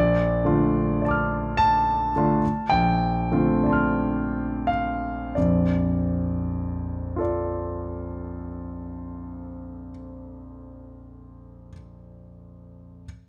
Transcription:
Already playing: A#1 D5
0.44 D3 A3 D4 F4
1.02 D5 A5
1.08 D6 F6
1.57 A5
2.16 D3 A3 D4 F4
2.69 A#1 G5
3.32 D3 A3 C4 F4
3.63 D5 A5
3.70 C6 F6
4.67 F5
5.35 A#1 F2 D5
7.16 F4 A4
7.21 D5

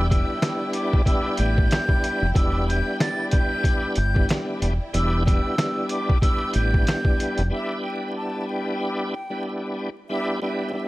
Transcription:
Already playing: E1 E4 D5 G5
0.10 G3 B3 D4 E4 G4 E6, kick, closed hi-hat
0.41 G3 B3 D4 E4 G4, snare, closed hi-hat
0.73 D6, closed hi-hat
0.93 kick
1.05 G3 B3 D4 E4 G4 E6, kick, closed hi-hat
1.37 A1 G6, closed hi-hat
1.58 kick
1.71 snare, closed hi-hat
1.89 kick
2.04 closed hi-hat
2.22 F1
2.34 E1 G3 B3 D4 E4 G4 E6, kick, closed hi-hat
2.69 G6, closed hi-hat
3.00 A6, snare, closed hi-hat
3.31 G6, kick, closed hi-hat
3.64 kick, closed hi-hat
3.96 G1 G6, closed hi-hat
4.14 G3 B3 D4 E4 G4, kick
4.29 snare, closed hi-hat
4.62 E1, closed hi-hat
4.93 E1 G3 B3 D4 E4 G4 E6, closed hi-hat
5.26 G3 B3 D4 E4 G4 E6, kick, closed hi-hat
5.57 G3 B3 D4 E4 G4, snare, closed hi-hat
5.89 D6, closed hi-hat
6.09 kick
6.22 G3 B3 D4 E4 G4 E6, kick, closed hi-hat
6.54 A1 G6, closed hi-hat
6.74 kick
6.87 snare, closed hi-hat
7.05 kick
7.20 closed hi-hat
7.38 F1, closed hi-hat
7.50 G3 B3 D4 E4 G4 E5
7.82 G5
8.16 A5
8.49 G5
9.13 G5
9.30 G3 B3 D4 E4 G4
10.09 G3 B3 D4 E4 G4 E5
10.42 G3 B3 D4 E4 G4 E5
10.73 G3 B3 D4 E4 G4

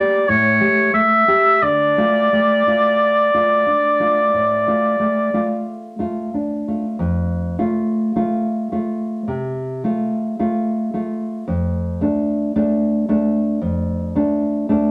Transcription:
Already playing: A#3 G4 D5
0.28 A2 C#5
0.61 A3 G4
0.93 A3 E5
1.28 A3 G4
1.62 D3 D5
1.98 A3 F4
2.33 A3
2.67 A3 F4
3.34 A3 F4
3.66 D4
4.00 A3 F4
4.34 A2
4.67 A3 F4
5.00 A3
5.34 A3 F4
5.99 A3 F4
6.34 D4
6.68 A3 F4
6.99 F2
7.59 A3 F4
8.16 A3 F4
8.72 A3 F4
9.28 C3
9.84 A3 F4
10.39 A3 F4
10.94 A3 F4
11.48 F2
12.01 A3 D4
12.56 A3 D4
13.09 A3 D4
13.62 F2
14.15 A3 D4
14.69 A3 D4

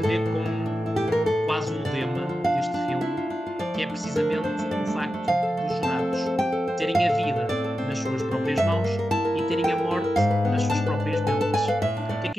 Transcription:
0.03 A2 A4
0.26 E3
0.46 E4
0.66 D4
0.86 E4
0.96 G4
1.08 E3
1.12 A#4
1.26 A2 A4
1.48 E3
1.67 E3 C#4
1.85 D3 D5
2.01 F4
2.15 F3
2.29 F4
2.44 D4 F5
2.58 F4
2.74 D4
2.88 F4
3.01 E4 E5
3.17 F4
3.30 D4
3.46 F4
3.59 F3 D5
3.74 A3
3.90 D4
4.04 A3
4.16 D4 A#4
4.32 A3
4.44 D4 C5
4.59 A3
4.71 G3 D5
4.87 A3
5.00 D4
5.14 A3
5.28 F3 F5
5.43 A4
5.57 A3
5.70 A4
5.83 C4 A5
5.99 A4
6.13 C5
6.26 A4
6.39 G4 G5
6.52 A4
6.68 C5
6.82 A4
6.95 A2 F5
7.09 A4
7.23 A3
7.36 A4
7.49 C4 D5
7.64 A4
7.78 C4
7.92 A4
8.05 G4 C5
8.20 A4
8.31 C4
8.45 A4
8.58 G2 E5
8.72 A#4
8.84 A#3
8.99 A#4
9.11 E4 A5
9.25 A#4
9.39 E4
9.51 A#4
9.64 A4 G5
9.78 A#4
9.91 E4
10.04 A#4
10.16 G#2 F5
10.30 B4
10.45 B3
10.58 B4
10.70 D4 A5
10.86 B4
11.00 D5
11.13 B4
11.27 A4 G#5
11.41 B4 A5
11.54 D5 G#5
11.68 B4 F5
11.82 A2 E5
11.97 D4
12.09 A3 D5
12.25 D4

